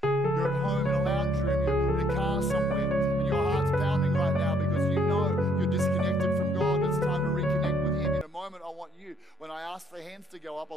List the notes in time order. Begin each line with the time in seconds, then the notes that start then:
0.03 C#2 C#3 G#3 F4 G#4
0.24 F3 A4
0.44 C#3 B4
0.65 G#3
0.85 C#3 C#5
1.06 F4 D5
1.47 C#5
1.67 C#3 G#4
1.88 F3 A4
2.09 C#3 B4
2.29 G#3
2.50 C#3 C#5
2.70 C#4 D5
2.91 C#5
3.12 C#5
3.32 F#2 A3 F#4 G#4
3.53 C#3 A4
3.73 F#2 B4
3.94 F#3
4.14 F#2 C#5
4.35 A3 D5
4.76 C#4 C#5
4.97 G#4
5.17 C#3 A4
5.38 F#2 B4
5.58 F#3
5.79 F#2 C#5
5.99 A3 D5
6.20 C#5
6.41 C#4
6.61 D2 D3 G#4
6.81 F#3 A4
7.02 D3 B4
7.23 A3
7.43 D3 C#5
7.64 D4 D5
8.05 C#5 D5